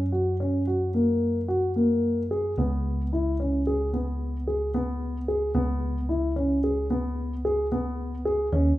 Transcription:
0.00 2.54 F#2 medium
0.12 0.34 F#4 medium
0.40 0.61 C#4 medium
0.67 0.88 F#4 medium
0.94 1.37 A#3 medium
1.48 1.70 F#4 medium
1.76 2.19 A#3 medium
2.31 2.52 G#4 medium
2.58 5.51 C#2 medium
2.58 3.01 B3 medium
3.13 3.34 E4 medium
3.40 3.61 C#4 medium
3.67 3.88 G#4 medium
3.93 4.36 B3 medium
4.47 4.69 G#4 medium
4.74 5.17 B3 medium
5.28 5.49 G#4 medium
5.55 8.48 C#2 medium
5.55 5.97 B3 medium
6.09 6.30 E4 medium
6.36 6.58 C#4 medium
6.64 6.85 G#4 medium
6.90 7.33 B3 medium
7.45 7.66 G#4 medium
7.72 8.14 B3 medium
8.25 8.46 G#4 medium
8.53 8.79 D#2 medium
8.53 8.79 C#4 medium

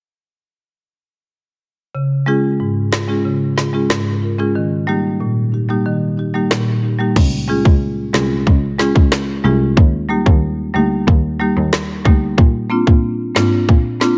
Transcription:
1.95 2.43 C#3 medium
2.26 2.40 G#3 medium
2.26 2.40 C#4 medium
2.26 2.40 F4 medium
2.26 2.41 G#4 medium
2.60 3.08 G#2 medium
2.92 2.99 F4 medium
2.92 2.99 G#4 medium
2.92 snare loud
3.08 3.21 G#3 medium
3.08 3.22 C#4 medium
3.08 3.22 F4 medium
3.08 3.22 G#4 medium
3.25 3.74 C#3 medium
3.57 3.64 F4 medium
3.57 3.65 G#4 medium
3.57 snare medium
3.73 3.86 G#3 medium
3.73 3.87 C#4 medium
3.73 3.87 F4 medium
3.73 3.87 G#4 medium
3.90 4.39 G#2 medium
3.90 cross-stick medium
3.90 snare loud
4.22 4.29 F4 medium
4.22 4.30 A#4 medium
4.38 4.52 G#3 medium
4.38 4.52 C#4 medium
4.38 4.52 F4 medium
4.38 4.53 G#4 medium
4.55 5.04 D#3 medium
4.87 5.01 G3 medium
4.87 5.01 A#3 medium
4.87 5.01 D#4 medium
4.87 5.02 G4 medium
5.20 5.69 A#2 medium
5.52 5.59 D#4 medium
5.52 5.60 G4 medium
5.69 5.82 G3 medium
5.69 5.82 A#3 medium
5.69 5.83 D#4 medium
5.69 5.83 G4 medium
5.86 6.34 D#3 medium
6.17 6.25 D#4 medium
6.17 6.25 G4 loud
6.34 6.47 G3 medium
6.34 6.48 A#3 medium
6.34 6.48 D#4 medium
6.34 6.48 G4 medium
6.51 7.00 A#2 medium
6.51 cross-stick medium
6.51 snare loud
6.83 6.90 D#4 medium
6.83 6.91 G4 medium
6.99 7.13 G3 medium
6.99 7.13 A#3 medium
6.99 7.13 D#4 medium
6.99 7.13 G4 medium
7.16 7.57 C#2 loud
7.16 kick loud
7.16 crash medium
7.48 7.61 G#3 medium
7.48 7.62 C#4 medium
7.48 7.62 F4 medium
7.48 7.62 G#4 loud
7.65 8.06 C#2 medium
7.65 kick medium
8.13 8.41 C2 medium
8.13 8.27 G#3 medium
8.13 8.27 C#4 medium
8.13 8.27 F4 medium
8.13 8.28 G#4 medium
8.13 snare loud
8.47 8.88 C#2 medium
8.47 kick medium
8.78 8.92 G#3 medium
8.78 8.92 C#4 medium
8.78 8.93 F4 medium
8.78 8.93 G#4 medium
8.78 snare medium
8.96 9.37 C#2 medium
8.96 kick medium
9.12 cross-stick medium
9.12 snare loud
9.44 9.72 C2 medium
9.44 9.57 G#3 medium
9.44 9.57 C#4 medium
9.44 9.58 F4 medium
9.44 9.58 G#4 medium
9.77 10.18 D#2 loud
9.77 kick loud
10.09 10.22 G3 medium
10.09 10.23 A#3 medium
10.09 10.23 D#4 medium
10.09 10.23 G4 medium
10.26 10.67 D#2 loud
10.26 kick medium
10.74 11.02 D2 medium
10.74 10.88 G3 medium
10.74 10.88 A#3 medium
10.74 10.88 D#4 medium
10.74 10.89 G4 loud
11.08 11.49 D#2 loud
11.08 kick loud
11.39 11.53 G3 medium
11.39 11.53 A#3 medium
11.39 11.53 D#4 medium
11.39 11.54 G4 medium
11.57 11.98 D#2 medium
11.73 cross-stick medium
11.73 snare loud
12.05 12.33 D2 medium
12.05 12.18 G3 medium
12.05 12.18 A#3 medium
12.05 12.19 D#4 medium
12.05 12.19 G4 loud
12.05 kick medium
12.38 12.79 A#2 loud
12.38 kick loud
12.70 12.83 A#3 medium
12.70 12.84 C4 medium
12.70 12.84 D4 medium
12.70 12.84 F4 medium
12.87 13.28 A#2 medium
12.87 kick medium
13.35 13.63 G#2 medium
13.35 13.48 A#3 medium
13.35 13.49 C4 medium
13.35 13.49 D4 medium
13.35 13.49 F4 loud
13.35 snare loud
13.69 14.10 A#2 medium
13.69 kick medium
14.00 14.14 A#3 medium
14.00 14.14 C4 medium
14.00 14.14 D4 medium
14.00 14.15 F4 medium
14.00 snare medium

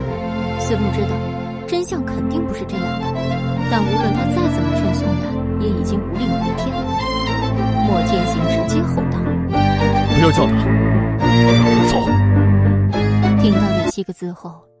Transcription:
0.08 1.67 F1 soft
0.08 1.68 F2 soft
0.08 1.64 A3 soft
0.08 1.65 C4 soft
0.08 1.64 F4 soft
0.08 1.68 A4 soft
0.08 1.55 F5 medium
1.87 5.26 F1 medium
1.87 5.26 F2 medium
1.87 2.70 A3 soft
1.87 2.70 C4 medium
2.72 3.58 A3 soft
2.72 3.58 C4 soft
2.72 2.81 F4 soft
2.72 3.00 F5 medium
3.02 3.08 A4 medium
3.02 3.08 A5 medium
3.16 3.21 E4 soft
3.16 3.30 E5 medium
3.30 3.38 F4 soft
3.30 3.59 F5 medium
3.59 5.30 A#3 soft
3.59 5.30 D4 soft
3.59 3.87 A#4 medium
3.59 3.87 A#5 medium
3.87 4.02 A4 medium
3.87 4.02 A5 medium
4.02 4.07 G4 medium
4.02 4.16 G5 medium
4.16 4.22 F4 soft
4.16 4.30 F5 medium
4.31 4.37 D4 medium
4.31 4.45 D5 medium
4.44 5.01 E4 medium
4.44 5.01 E5 medium
5.00 5.29 D4 soft
5.00 5.29 D5 medium
5.30 6.96 F1 medium
5.30 6.96 F2 medium
5.30 6.13 A3 medium
5.30 6.13 C4 soft
6.15 6.98 A3 medium
6.15 6.98 C4 soft
6.15 6.23 F4 medium
6.15 6.41 F5 medium
6.42 6.56 A4 medium
6.42 6.48 A5 medium
6.56 6.71 E4 medium
6.56 6.63 E5 medium
6.70 6.85 F4 medium
6.70 6.85 F5 medium
6.85 6.99 A4 medium
6.85 6.99 A5 medium
6.99 8.65 A1 medium
6.99 8.65 A2 medium
6.99 7.83 A3 medium
6.99 7.83 C4 medium
6.99 7.07 C5 medium
6.99 7.28 C6 medium
7.27 7.33 A#4 medium
7.27 7.42 A#5 medium
7.42 7.48 A4 medium
7.42 7.48 A5 medium
7.56 7.64 G4 medium
7.56 7.84 G5 medium
7.84 8.67 A3 medium
7.84 8.67 C4 medium
7.84 8.39 F4 medium
7.84 8.41 F5 medium
8.41 8.69 E4 medium
8.41 8.68 E5 medium
8.69 9.43 F1 medium
8.69 9.43 F2 medium
8.69 8.77 A3 medium
8.69 8.77 D4 medium
8.97 9.05 A3 medium
8.97 9.05 D4 medium
9.25 9.33 A3 medium
9.25 9.33 D4 medium
9.52 10.27 G1 medium
9.52 10.27 G2 medium
9.52 9.61 A#3 medium
9.52 9.61 D4 medium
9.52 9.78 G4 medium
9.52 9.79 G5 medium
9.79 9.89 A#3 medium
9.79 9.89 D4 medium
9.79 9.86 A#4 medium
9.79 9.94 A#5 medium
9.94 10.00 G4 medium
9.94 10.08 G5 medium
10.07 10.17 A#3 medium
10.07 10.17 D4 medium
10.07 10.36 A4 medium
10.07 10.36 A5 medium
10.37 11.12 A1 medium
10.37 11.12 A2 medium
10.37 10.45 G3 medium
10.37 10.45 C#4 medium
10.65 10.73 G3 medium
10.65 10.74 C#4 medium
10.94 11.02 G3 medium
10.94 11.02 C#4 medium
11.21 11.97 A#1 medium
11.21 11.97 A#2 medium
11.21 11.29 F3 medium
11.21 11.29 D4 medium
11.21 11.48 A#4 medium
11.21 11.48 A#5 medium
11.49 11.58 F3 medium
11.49 11.58 D4 medium
11.49 11.64 D5 medium
11.49 11.64 D6 loud
11.64 11.78 A4 medium
11.64 11.78 A5 medium
11.78 11.86 F3 medium
11.78 11.86 D4 medium
11.78 11.86 A#4 medium
11.78 12.07 A#5 medium
12.06 12.82 G1 medium
12.06 12.83 G2 medium
12.06 12.14 A#3 medium
12.06 12.14 D4 medium
12.35 12.43 A#3 medium
12.35 12.43 D4 medium
12.64 12.72 A#3 medium
12.64 12.72 D4 medium
12.93 13.73 G#1 medium
12.93 13.73 G#2 medium
12.93 13.01 D4 medium
12.93 13.01 E4 medium
12.93 13.21 G#4 medium
12.93 13.01 G#5 medium
13.23 13.32 D4 soft
13.23 13.32 E4 soft
13.23 13.29 F#4 medium
13.23 13.29 F#5 medium
13.37 13.43 D4 medium
13.37 13.53 D5 medium
13.52 13.62 D4 soft
13.52 13.83 E4 medium
13.52 13.62 E4 soft
13.52 13.84 E5 medium
13.83 13.91 A1 medium
13.83 13.91 A2 medium
13.83 13.91 D4 medium
13.83 13.91 F4 medium
13.83 13.91 A4 medium
13.83 13.91 A5 medium

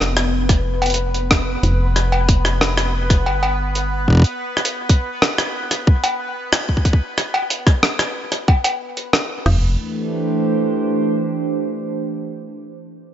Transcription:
0.00 1.57 F1 loud
0.00 9.47 B3 medium
0.00 9.47 B4 medium
0.00 cross-stick loud
0.17 cross-stick medium
0.17 closed hi-hat medium
0.49 kick loud
0.49 cross-stick soft
0.49 closed hi-hat medium
0.82 closed hi-hat soft
0.82 cowbell medium
0.86 closed hi-hat medium
0.90 closed hi-hat medium
0.94 closed hi-hat medium
1.14 closed hi-hat medium
1.31 kick loud
1.31 cross-stick loud
1.63 3.28 F1 medium
1.63 closed hi-hat medium
1.96 cross-stick medium
1.96 closed hi-hat medium
2.12 cowbell medium
2.29 kick loud
2.29 closed hi-hat loud
2.45 cross-stick medium
2.61 cross-stick loud
2.77 cross-stick medium
2.77 closed hi-hat medium
3.10 kick loud
3.10 cross-stick soft
3.10 closed hi-hat medium
3.26 4.18 G1 medium
3.26 cowbell medium
3.43 cowbell medium
3.75 closed hi-hat medium
4.08 kick medium
4.10 kick medium
4.13 kick medium
4.15 kick medium
4.17 kick medium
4.20 kick loud
4.22 kick loud
4.22 closed hi-hat medium
4.57 cross-stick medium
4.65 closed hi-hat medium
4.89 kick loud
4.89 closed hi-hat loud
5.22 cross-stick loud
5.38 cross-stick medium
5.38 closed hi-hat medium
5.71 cross-stick soft
5.71 closed hi-hat medium
5.87 kick loud
6.04 closed hi-hat medium
6.04 cowbell medium
6.53 cross-stick loud
6.53 closed hi-hat medium
6.69 kick medium
6.77 kick medium
6.85 kick medium
6.85 closed hi-hat medium
6.93 kick medium
7.18 cross-stick medium
7.18 closed hi-hat medium
7.34 cowbell medium
7.50 closed hi-hat medium
7.67 kick loud
7.67 cross-stick medium
7.83 cross-stick loud
7.99 cross-stick medium
7.99 closed hi-hat medium
8.32 cross-stick soft
8.32 closed hi-hat medium
8.48 kick loud
8.48 cowbell medium
8.64 closed hi-hat medium
8.64 cowbell medium
8.97 closed hi-hat medium
9.13 cross-stick loud
9.46 9.76 F1 loud
9.46 12.03 E3 medium
9.46 snare loud
9.46 floor tom loud
9.46 crash medium
9.56 12.03 A3 medium
9.65 12.03 D4 medium
9.75 12.03 G4 medium
9.85 12.03 C5 medium

